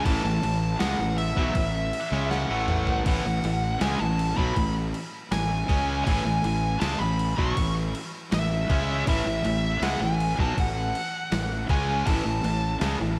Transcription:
0.05 A1 A2 E3 A5, kick, crash
0.23 A1 A2 E3
0.42 A1 A2 E3, crash
0.79 C#2 C#3 G#3 F#5, snare, crash
0.99 A1 A2 E3
1.18 E5, crash
1.37 B1 B2 F#3, kick
1.55 A1 A2 E3, kick, crash
1.93 crash
2.11 C#2 C#3 G#3 C#4
2.31 F#5, snare
2.49 A1 A2 E3 A3
2.68 mid tom
2.87 floor tom
3.06 A1 A2 E3 F#5, kick, crash
3.25 A1 A2 E3
3.44 A1 A2 E3, crash
3.81 C#2 C#3 G#3 G#5, snare, crash
3.99 A1 A2 E3 A5
4.19 crash
4.38 B1 B2 F#3 B5, kick
4.56 A1 A2 E3, kick, crash
4.94 crash
5.31 A1 A2 E3 G#5, snare, crash
5.69 C#2 C#3 G#3 C#4, kick, crash
6.05 A1 A2 E3 G#5, kick, crash
6.25 A1 A2 E3
6.44 A1 A2 E3, crash
6.80 C#2 C#3 G#3 A5, snare, crash
6.99 A1 A2 E3 B5
7.19 crash
7.38 B1 B2 F#3 C#6, kick
7.57 A1 A2 E3, kick, crash
7.95 crash
8.32 A1 A2 E3 E5, snare, crash
8.70 C#2 C#3 G#3 C#4, kick, crash
9.06 A1 A2 E3 E5, kick, crash
9.26 A1 A2 E3
9.44 A1 A2 E3, crash
9.82 C#2 C#3 G#3 F#5, snare, crash
10.00 A1 A2 E3 G#5
10.20 crash
10.39 B1 B2 F#3 A5, kick
10.57 A1 A2 E3 F#5, kick, crash
10.95 crash
11.32 A1 A2 E3, snare, crash
11.69 C#2 C#3 G#3 C#4 G#5, kick, crash
12.06 A1 A2 E3 A5, kick, crash
12.25 A1 A2 E3
12.44 A1 A2 E3, crash
12.81 C#2 C#3 G#3, snare, crash
13.00 A1 A2 E3

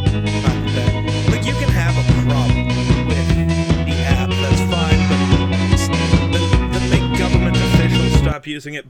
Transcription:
Already playing: D4 G4 B4
0.06 G#1 G#2, kick, closed hi-hat
0.26 D#4, open hi-hat
0.47 G#1 B3, kick, snare, closed hi-hat
0.67 G#1 B4, open hi-hat
0.87 G#1 D#4, kick, closed hi-hat
1.08 G#1 B4, open hi-hat
1.28 G#1 D#4, kick, snare, closed hi-hat
1.48 A#1 B4, open hi-hat
1.68 B1 B2, kick, closed hi-hat
1.88 D#4, open hi-hat
2.08 B1 B3, kick, snare, closed hi-hat
2.29 B1 B4, open hi-hat
2.49 B1 D#4, kick, closed hi-hat
2.69 B1 B4, open hi-hat
2.89 B1 D#4, kick, snare, closed hi-hat
3.10 E2 E3, open hi-hat
3.29 E3, kick, closed hi-hat
3.49 E4, open hi-hat
3.69 E2 B3, kick, snare, closed hi-hat
3.91 E2 B4, open hi-hat
4.10 F#2 F#3, kick, closed hi-hat
4.31 F#2 A#4, open hi-hat
4.51 F#2 F#4, kick, snare, closed hi-hat
4.71 E2 A#4, open hi-hat
4.91 F#2 F#3, kick, crash
5.11 F#2 C#4, open hi-hat
5.32 F#2 B4, kick, snare, closed hi-hat
5.52 F#2 E4, open hi-hat
5.72 F#2 C#4, kick, closed hi-hat
5.92 E2 B4, open hi-hat
6.13 F#2 E4, kick, snare, closed hi-hat
6.33 F#2 B4, open hi-hat
6.53 B1 B2, kick, closed hi-hat
6.73 B1 B3, open hi-hat
6.93 B1 A#4, kick, snare, closed hi-hat
7.14 B1 D#4, open hi-hat
7.33 B1 F#3, kick, closed hi-hat
7.54 A#1 A#4, open hi-hat
7.74 B1 D#4, kick, snare, closed hi-hat
7.94 B1 A#4, open hi-hat
8.14 C#2 C#3, kick, closed hi-hat

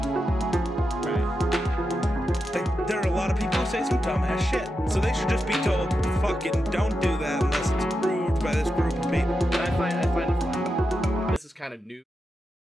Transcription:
Already playing: C#3 A3 E4 G#4
0.03 C#4, closed hi-hat
0.16 F#4
0.28 F#3, kick
0.41 F#3, closed hi-hat
0.53 F3 B3 F4, kick, closed hi-hat
0.66 closed hi-hat
0.78 F4, kick
0.91 closed hi-hat
1.03 D#3, closed hi-hat
1.16 G#3, kick
1.41 F3, kick, closed hi-hat
1.53 F3, clap, closed hi-hat
1.66 kick, closed hi-hat
1.78 F3
1.91 F3, closed hi-hat
2.03 G#3, kick, closed hi-hat
2.16 F2
2.28 F3, kick, closed hi-hat
2.35 closed hi-hat
2.37 closed hi-hat
2.41 closed hi-hat
2.45 closed hi-hat
2.47 closed hi-hat
2.53 E3 F#3 A3 F#4, closed hi-hat
2.66 kick, closed hi-hat
2.78 F#4
2.91 closed hi-hat
3.03 E3, kick, closed hi-hat
3.16 G#3
3.28 kick
3.41 F#3, closed hi-hat
3.53 F#3, kick, clap, closed hi-hat
3.66 closed hi-hat
3.78 C#4
3.91 F#4, kick, closed hi-hat
4.03 F#3, closed hi-hat
4.16 F#3, kick
4.28 F#3
4.41 kick, closed hi-hat
4.53 D#3 B3 C#4 F#4 A4, closed hi-hat
4.66 closed hi-hat
4.78 D#3, kick
4.87 kick
4.91 G#3, closed hi-hat
4.95 kick
5.03 kick, closed hi-hat
5.16 F#3
5.28 F#3, kick
5.41 closed hi-hat
5.53 C#4, clap, closed hi-hat
5.66 F#4, kick, closed hi-hat
5.78 F#3
5.91 F#3, kick, closed hi-hat
5.99 kick
6.03 F#3, closed hi-hat
6.07 kick
6.16 kick
6.28 F#4
6.41 closed hi-hat
6.53 E3 A3 G#4, kick, closed hi-hat
6.66 G#3, closed hi-hat
6.78 kick
6.91 F#3, closed hi-hat
7.03 F#3, kick, closed hi-hat
7.28 C#4
7.41 F#4, kick, closed hi-hat
7.53 F#3, clap, closed hi-hat
7.66 F#3, kick, closed hi-hat
7.78 F#3
7.91 closed hi-hat
8.03 F#4, closed hi-hat
8.28 E3, kick
8.41 G#3, closed hi-hat
8.53 F3 B3 C#4, kick, closed hi-hat
8.66 F3
8.78 F3, kick
8.91 closed hi-hat
9.03 C#4, closed hi-hat
9.16 F4, kick
9.28 F3
9.41 F3, kick, closed hi-hat
9.53 F3, clap
9.66 kick, closed hi-hat
9.69 kick
9.72 kick
9.75 F3, kick
9.91 closed hi-hat
10.03 F4, kick, closed hi-hat
10.16 F4
10.28 F3, kick
10.41 F2, closed hi-hat
10.53 F#3 A3 E4, closed hi-hat
10.66 cross-stick, closed hi-hat
10.78 F#4, kick
10.91 F#4, closed hi-hat
11.03 F#3, kick, cross-stick, closed hi-hat
11.16 F#3
11.28 F#3, kick, cross-stick

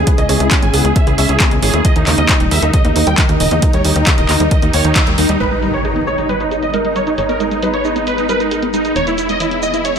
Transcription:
Already playing: C#3 G#3 E4
0.07 A#3 B3 G#4, kick, closed hi-hat
0.18 C#2 G#4 D#5, closed hi-hat
0.29 C#2 G#4 C#5, open hi-hat
0.40 C#2 E4 G#4, closed hi-hat
0.51 C#4 G#4, kick, clap, closed hi-hat
0.62 G#1 C#4 G#5, closed hi-hat
0.73 C#2 B3 G#4, open hi-hat
0.85 C#2 G#4, closed hi-hat
0.96 C#5 E5, kick, closed hi-hat
1.07 C#2 E4 G#4, closed hi-hat
1.18 C#2 C#4 E5, open hi-hat
1.29 C#2 C#4 G#4, closed hi-hat
1.40 B3 G#4, kick, clap, closed hi-hat
1.51 C#2 G#4, closed hi-hat
1.62 G#1 G#4 C#5, open hi-hat
1.74 D#2 E4 G#4, closed hi-hat
1.85 D#3 D#4 G4 A#4 D#5, kick, closed hi-hat
1.96 D#2 D#3 D#4, closed hi-hat
2.07 D#2 C#3 D#4, clap, open hi-hat
2.18 D#2 A#3 D#5, closed hi-hat
2.29 D#4, kick, clap, closed hi-hat
2.40 D#1 G3 D#4, closed hi-hat
2.51 D#2 D#3 E5, open hi-hat
2.62 D#2 D#3 D#4, closed hi-hat
2.73 C#3 D#5, kick, closed hi-hat
2.85 D#2 A#3 D#4, closed hi-hat
2.96 D#2 D#4, open hi-hat
3.07 D#2 G3 G5, closed hi-hat
3.18 D#3 D#4, kick, clap, closed hi-hat
3.29 D#2 D#3 D#4, closed hi-hat
3.40 D#1 C#3 D#5, open hi-hat
3.51 E2 A#3 D#4, closed hi-hat
3.62 D#4, kick, closed hi-hat
3.73 D#2 G3 C#5, closed hi-hat
3.84 D#2 D#3 D#4, open hi-hat
3.96 D#2 D#3 D#4, closed hi-hat
4.07 C#3 D#4, kick, clap, closed hi-hat
4.18 D#1 A#3 D#5, closed hi-hat
4.29 D#2 D#4, clap, open hi-hat
4.40 D#2 G3 D#4, closed hi-hat
4.51 D#3 D#5, kick, closed hi-hat
4.62 D#2 D#3 D#4, closed hi-hat
4.73 D#2 A#3 C#5, open hi-hat
4.85 D#2 D#3 D#4, closed hi-hat
4.96 D#4, kick, clap, closed hi-hat
5.07 D#2 G3, closed hi-hat
5.18 D#2 D#3 D#4, open hi-hat
5.29 D#2 G3 D#4, closed hi-hat
5.40 G#1 G#3 B3 D#4 B4, closed hi-hat, impact, shaker
5.51 G#3 D#4, closed hi-hat, shaker
5.62 G3 D#4, closed hi-hat, shaker
5.74 D#4 C#5, closed hi-hat, shaker
5.85 D#4 G#4, closed hi-hat, shaker
5.96 B3 D#4, closed hi-hat
6.07 G#3 C#5, shaker
6.18 G#3 D#4, closed hi-hat, shaker
6.29 G3 B4, closed hi-hat, shaker
6.40 D#4, closed hi-hat, shaker
6.51 D#4 G#4, closed hi-hat, shaker
6.62 B3 D#5, closed hi-hat, shaker
6.73 G#3 D#4 A#4, closed hi-hat, shaker
6.85 G#3 D#4, closed hi-hat
6.96 G3 C#5, closed hi-hat, shaker
7.07 D#4, closed hi-hat, shaker
7.18 G#1 D#4 G#4 C#5, closed hi-hat, shaker
7.29 B3 A#4, closed hi-hat, shaker
7.40 G#3 D#4, closed hi-hat, shaker
7.51 G#3 D#4, closed hi-hat, shaker
7.62 G3 D#4 B4, closed hi-hat, shaker
7.73 D#4 C#5, closed hi-hat
7.85 D#4 G#4, shaker
7.96 B3 D#4, closed hi-hat, shaker
8.07 G#3 B4, closed hi-hat, shaker
8.18 G#3 D#4, closed hi-hat, shaker
8.29 G3 A#4 B4, closed hi-hat, shaker
8.40 D#4, closed hi-hat, shaker
8.51 D#4 G#4, closed hi-hat, shaker
8.62 B3, closed hi-hat
8.74 G#3 D#4, closed hi-hat, shaker
8.85 G#3 D#4, closed hi-hat, shaker
8.96 E1 D#3 E3 C#4 G#4 C#5, closed hi-hat, shaker
9.07 B3 E4, closed hi-hat, shaker
9.18 E4, closed hi-hat, shaker
9.29 G#3 D#5, closed hi-hat, shaker
9.40 E3 E4, closed hi-hat, shaker
9.51 E3 E4, closed hi-hat
9.63 D#3 D#5, shaker
9.74 B3 E4, closed hi-hat, shaker
9.85 E4 C#5, closed hi-hat, shaker

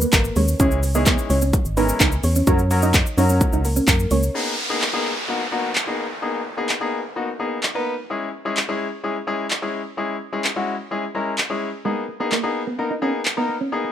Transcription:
0.01 A#3, shaker
0.13 G#1 A#3 A#4, kick, clap, closed hi-hat, shaker
0.24 shaker
0.36 D#2 G#3 C#4 C#5, open hi-hat, shaker
0.48 shaker
0.60 C#2 E3 G#3 C#4 E4 G#4 C#5, kick, closed hi-hat, shaker
0.71 shaker
0.83 muted clean electric guitar stroke, open hi-hat, shaker
0.95 E3 G#3 B3 C#4 D#4 E4 G#4 D#5, shaker
1.06 B3, kick, clap, closed hi-hat, shaker
1.18 shaker
1.30 C#2 C#4 C#5, muted clean electric guitar stroke, open hi-hat, shaker
1.42 C#4, shaker
1.53 kick, closed hi-hat, shaker
1.65 G#1, shaker
1.77 E3 G#3 B3 C#4 D#4 E4 A#4 B4, open hi-hat, shaker
1.89 shaker
2.00 C#2 D#4, kick, clap, closed hi-hat, shaker
2.12 shaker
2.23 E2 C#4 C#5, muted clean electric guitar stroke, open hi-hat, shaker
2.36 C#4, shaker
2.47 F#2 F#3 A#3 C#4 F#4 A#4 C#5, kick, closed hi-hat, shaker
2.59 shaker
2.71 F#3 A#3 C#4 F#4 A#4, muted clean electric guitar stroke, open hi-hat, shaker
2.82 D#4 D#5, shaker
2.94 muted clean electric guitar stroke, kick, clap, closed hi-hat, shaker
3.06 shaker
3.17 F#2 F#3 A#3 C#4 D#4 F#4 A#4 C#5, open hi-hat, shaker
3.29 C#4, shaker
3.41 kick, closed hi-hat, shaker
3.53 C#2 D#4, shaker
3.65 A#3 A#4, muted clean electric guitar stroke, open hi-hat, shaker
3.76 C#4, shaker
3.88 F#2 A#3 A#4, kick, clap, closed hi-hat, shaker
3.99 shaker
4.11 C#2 A#3 C#4 C#5, open hi-hat, shaker
4.23 shaker
4.34 A#3 B3 D#4 G#4, downlifter
4.69 A#3 B3 D#4 G#4
4.82 clap
4.93 A#3 B3 D#4 G#4
5.28 A#3 B3 D#4 F#4
5.52 A#3 B3 D#4 F#4
5.75 clap
5.87 A#3 B3 D#4 G#4
6.22 A#3 B3 D#4 G#4
6.57 A#3 B3 D#4 G#4
6.69 clap
6.81 A#3 B3 D#4 G#4
7.16 A#3 B3 D#4 F#4
7.39 A#3 B3 D#4 G#4
7.63 clap
7.75 A#3 B3 D#4 B4
8.10 G#3 C#4 E4 G#4
8.45 G#3 C#4 E4 G#4
8.57 clap
8.68 G#3 C#4 E4 G#4
9.04 G#3 C#4 E4 G#4
9.27 G#3 C#4 E4 G#4
9.51 clap
9.62 G#3 C#4 E4 G#4
9.97 G#3 C#4 E4 G#4
10.32 G#3 C#4 E4 G#4
10.44 clap
10.56 G#3 C#4 E4 F#4
10.91 G#3 C#4 E4 G#4
11.15 G#3 C#4 E4 A#4
11.38 clap
11.50 G#3 C#4 E4 G#4
11.85 G#3 A#3 B3 D#4 G#4
12.08 muted clean electric guitar stroke
12.20 A#3 B3 D#4 G#4
12.32 A#3, clap
12.43 A#3 B3 D#4 G#4, muted clean electric guitar stroke
12.67 B3
12.78 A#3 B3 D#4 A#4, muted clean electric guitar stroke
12.90 D#4
13.02 A#3 B3 C#4 D#4 G#4
13.25 clap
13.37 A#3 B3 D#4 A#4
13.49 muted clean electric guitar stroke
13.61 C#4
13.72 A#3 B3 D#4 G#4
13.84 muted clean electric guitar stroke

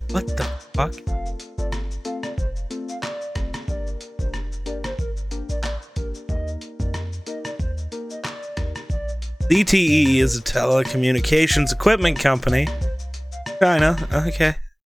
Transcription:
Already playing: A#1
0.09 A#3 D4 F4 A#4, closed hi-hat, shaker
0.27 C2 D5, shaker
0.42 D5, cross-stick, clap, shaker
0.60 shaker
0.74 A#1 A#3 D4 F4 A#4, kick, closed hi-hat, shaker
0.92 shaker
1.07 F1 A3 C4 F4 A4 F5, kick, shaker
1.26 shaker
1.40 closed hi-hat, shaker
1.58 G1 A3 C4 F4 A4 D5, shaker
1.72 cross-stick, shaker
1.91 shaker
2.05 A3 C4 F4 A4 F5, closed hi-hat, shaker
2.23 D5, cross-stick, shaker
2.38 F1 C5, kick, shaker
2.56 shaker
2.70 A3 C4 F4 A4, closed hi-hat, shaker
2.89 F5, shaker
3.03 D5, cross-stick, clap, shaker
3.21 shaker
3.35 F1 A3 C4 F4 A4, kick, cross-stick, closed hi-hat, shaker
3.54 cross-stick, shaker
3.68 G1 A#3 D4 G4 A#4 D5, kick, shaker
3.87 shaker
4.01 closed hi-hat, shaker
4.19 F1 A#3 D4 G4 A#4 C5, kick, shaker
4.34 cross-stick, shaker
4.52 shaker
4.66 G1 A#3 D4 G4 A#4 D5, closed hi-hat, shaker
4.84 C5, cross-stick, shaker
4.98 G1 A#4, kick, shaker
5.17 shaker
5.31 A#3 D4 G4 A#4, closed hi-hat, shaker
5.49 A1 D5, shaker
5.64 D5, cross-stick, clap, shaker
5.82 shaker
5.96 G1 A#3 D4 G4 A#4, kick, closed hi-hat, shaker
6.14 shaker
6.29 D#2 A#3 D#4 G4 A#4 D#5, kick, shaker
6.47 shaker
6.61 closed hi-hat, shaker
6.80 F2 A#3 D#4 G4 A#4 D5, kick, shaker
6.94 cross-stick, shaker
7.13 shaker
7.26 A#3 D#4 G4 A#4 D#5, closed hi-hat, shaker
7.45 D5, cross-stick, shaker
7.59 D#2 C5, kick, shaker
7.77 shaker
7.92 A#3 D#4 G4 A#4, closed hi-hat, shaker
8.10 D#5, shaker
8.25 D5, cross-stick, clap, shaker
8.43 shaker
8.57 D#2 A#3 D#4 G4 A#4, kick, cross-stick, closed hi-hat, shaker
8.75 cross-stick, shaker
8.90 A#1 D5, kick, shaker
9.08 shaker
9.22 closed hi-hat, shaker
9.41 A#1 C5, kick, shaker
9.55 cross-stick, shaker
9.73 shaker
9.87 F2 D5, closed hi-hat, shaker
10.05 C5, cross-stick, shaker
10.20 A#4, kick, shaker
10.38 shaker
10.53 closed hi-hat, shaker
10.71 D5, shaker
10.85 D5, cross-stick, shaker
11.04 shaker
11.18 A#4, kick, closed hi-hat, shaker
11.36 shaker
11.51 F1 F5, kick, shaker
11.69 shaker
11.83 closed hi-hat, shaker
12.02 F1 D5, shaker
12.16 cross-stick, shaker
12.34 shaker
12.48 C2 F5, closed hi-hat, shaker
12.67 D5, cross-stick, shaker
12.81 C5, kick, shaker
12.99 shaker
13.14 closed hi-hat, shaker
13.32 F5, shaker
13.46 D5, cross-stick, shaker
13.64 shaker
13.79 F1, kick, cross-stick, closed hi-hat, shaker
13.97 cross-stick, shaker
14.12 G1 D5, kick, shaker
14.30 shaker
14.44 closed hi-hat, shaker

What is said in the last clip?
What the fuck? ZTE is a telecommunications equipment company. China, okay.